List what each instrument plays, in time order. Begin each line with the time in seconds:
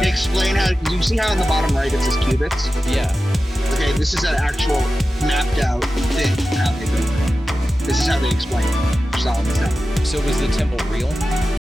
0.03 808-style bass G1, supersaw synth B3 E4 G4 A4 D5, kick, closed hi-hat, ride
0.24 808-style bass G1, supersaw synth B3 E4 G4 A4 D5, closed hi-hat
0.35 closed hi-hat
0.40 closed hi-hat
0.45 closed hi-hat
0.56 808-style bass G1, supersaw synth B3 E4 G4 A4 D5
0.65 kick, closed hi-hat
0.86 808-style bass G1, supersaw synth B3 E4 G4 A4 E5, clap, closed hi-hat, ride
1.07 kick, closed hi-hat
1.17 closed hi-hat
1.23 closed hi-hat
1.28 808-style bass G1, supersaw synth B3 E4 G4 A4 G5, soft synth lead A5, closed hi-hat
1.38 soft synth lead F#5, closed hi-hat
1.43 closed hi-hat
1.48 808-style bass G1, supersaw synth B3 E4 G4 A4 D5, soft synth lead B5, open hi-hat
1.59 soft synth lead B5
1.69 808-style bass G1, supersaw synth B3 E4 G4 A4 D5, kick, closed hi-hat, ride
1.90 808-style bass G1, supersaw synth B3 E4 G4 A4 D5, closed hi-hat
2.00 soft synth lead B5, closed hi-hat
2.05 closed hi-hat
2.10 soft synth lead D6, closed hi-hat
2.21 808-style bass G1, supersaw synth B3 E4 G4 A4 D5, soft synth lead D6
2.31 kick, closed hi-hat
2.52 808-style bass G1, supersaw synth B3 E4 G4 A4 E5, clap, closed hi-hat, ride
2.73 closed hi-hat
2.83 closed hi-hat
2.88 closed hi-hat
2.93 808-style bass G1, supersaw synth B3 E4 G4 A4 G5, closed hi-hat
3.04 kick, closed hi-hat
3.09 closed hi-hat
3.14 808-style bass G2, supersaw synth B3 E4 G4 A4 D5, open hi-hat
3.34 808-style bass F#1, supersaw synth A#3 E4 F#4 G4 C#5, kick, closed hi-hat, ride
3.55 808-style bass F#1, supersaw synth A#3 E4 F#4 G4 C#5, closed hi-hat
3.66 closed hi-hat
3.71 closed hi-hat
3.76 closed hi-hat
3.87 808-style bass F#1, supersaw synth A#3 E4 F#4 G4 C#5
3.97 kick, closed hi-hat
4.17 808-style bass F#1, supersaw synth A#3 E4 F#4 G4 E5, clap, closed hi-hat, ride
4.38 kick, closed hi-hat
4.49 closed hi-hat
4.54 closed hi-hat
4.59 808-style bass F#1, supersaw synth A#3 E4 F#4 G4 F#5, soft synth lead A#5, closed hi-hat
4.69 soft synth lead F#5, closed hi-hat
4.74 closed hi-hat
4.79 808-style bass F#1, supersaw synth A#3 E4 F#4 G4 C#5, open hi-hat
5.00 808-style bass F#1, supersaw synth A#3 F#4 G4 C#5, kick, closed hi-hat, ride
5.21 808-style bass F#1, supersaw synth A#3 E4 F#4 G4 C#5, soft synth lead F#5, closed hi-hat
5.31 soft synth lead F#5, closed hi-hat
5.36 closed hi-hat
5.41 closed hi-hat
5.52 808-style bass F#1, supersaw synth A#3 E4 F#4 G4 C#5
5.62 kick, closed hi-hat
5.83 808-style bass F#1, supersaw synth A#3 E4 F#4 G4 E5, snare, clap, closed hi-hat, ride
5.97 snare
6.03 808-style bass F#1, supersaw synth A#3 E4 F#4 G4 A#4, closed hi-hat
6.10 soft synth lead E5, snare, closed hi-hat
6.19 closed hi-hat
6.24 808-style bass F#2, supersaw synth A#3 E4 F#4 G4 F#5, snare, closed hi-hat
6.35 kick, snare, closed hi-hat
6.40 closed hi-hat
6.45 soft synth lead F#5, open hi-hat
6.52 808-style bass F#2, supersaw synth A#3 E4 F#4 G4 E5, snare
6.65 808-style bass B1, synth keys D3 A3 B3 C#4 E4, supersaw synth B3 D4 E4 A4 C#5, kick, closed hi-hat, ride
6.86 808-style bass B1, supersaw synth B3 D4 E4 A4 C#5, closed hi-hat
6.96 synth keys D3 A3 B3 C#4 E4, closed hi-hat
7.02 closed hi-hat
7.07 closed hi-hat
7.18 808-style bass B1, supersaw synth B3 D4 E4 A4 C#5
7.27 synth keys D3 A3 B3 C#4 E4, kick, closed hi-hat
7.47 808-style bass B1, synth keys D3 A3 B3 C#4 F#4, supersaw synth B3 D4 E4 A4 D5, clap, closed hi-hat, ride
7.69 kick, closed hi-hat
7.79 synth keys D3 A3 B3 C#4 E4, closed hi-hat
7.85 closed hi-hat
7.90 808-style bass B1, supersaw synth B3 D4 E4 A4 E5, soft synth lead A5, closed hi-hat
7.99 synth keys D3 A3 B3 C#4 E4, soft synth lead F#5, closed hi-hat
8.05 closed hi-hat
8.10 808-style bass B1, supersaw synth B3 D4 E4 A4 C#5, soft synth lead B5, open hi-hat
8.21 soft synth lead B5
8.30 808-style bass B1, synth keys D3 A3 B3 C#4 E4, supersaw synth B3 D4 E4 A4 C#5, kick, closed hi-hat, ride
8.52 808-style bass B1, supersaw synth B3 D4 E4 A4 C#5, closed hi-hat
8.61 synth keys D3 A3 B3 C#4 E4, soft synth lead B5, closed hi-hat
8.67 closed hi-hat
8.72 soft synth lead D6, closed hi-hat
8.83 808-style bass B1, supersaw synth B3 D4 E4 A4 C#5, soft synth lead D6
8.92 synth keys D3 A3 B3 C#4 E4, kick, closed hi-hat
9.13 808-style bass B1, synth keys D3 A3 B3 C#4 F#4, supersaw synth B3 D4 E4 A4 D5, clap, closed hi-hat, ride
9.34 closed hi-hat
9.44 synth keys D3 A3 B3 C#4 E4, closed hi-hat
9.50 closed hi-hat
9.55 808-style bass B1, supersaw synth B3 D4 E4 A4 E5, closed hi-hat
9.65 synth keys E3 G3 A3 D4 F#4, kick, closed hi-hat
9.71 closed hi-hat
9.76 808-style bass E1, supersaw synth A3 E4 F#4 G4 D5, open hi-hat
9.96 808-style bass E1, synth keys E3 G3 A3 D4 F#4, supersaw synth F#4 G4, kick, closed hi-hat, ride
10.17 808-style bass E1, supersaw synth A3 E4 F#4 G4 D5, closed hi-hat
10.27 synth keys E3 G3 A3 D4 F#4, closed hi-hat
10.33 closed hi-hat
10.38 closed hi-hat
10.48 808-style bass E1, supersaw synth A3 E4 F#4 G4 D5
10.58 synth keys E3 G3 A3 D4 F#4, kick, closed hi-hat
10.79 808-style bass E1, synth keys E3 G3 A3 D4 G4, supersaw synth A3 E4 F#4 G4 E5, clap, closed hi-hat, ride
11.00 kick, closed hi-hat
11.10 synth keys E3 G3 A3 D4 F#4, closed hi-hat
11.16 closed hi-hat
11.21 808-style bass E1, supersaw synth A3 E4 F#4 G4 F#5, soft synth lead A5, closed hi-hat
11.30 synth keys E3 G3 A3 D4 F#4, soft synth lead F#5, closed hi-hat
11.36 closed hi-hat
11.41 808-style bass E1, supersaw synth A3 E4 F#4 G4 D5, open hi-hat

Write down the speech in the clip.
They explain how. Do you see how on the bottom right it says cubits? yeah. Okay, this is an actual mapped out thing of how they built it. This is how they explained it for Solomon's temple. So was the temple real?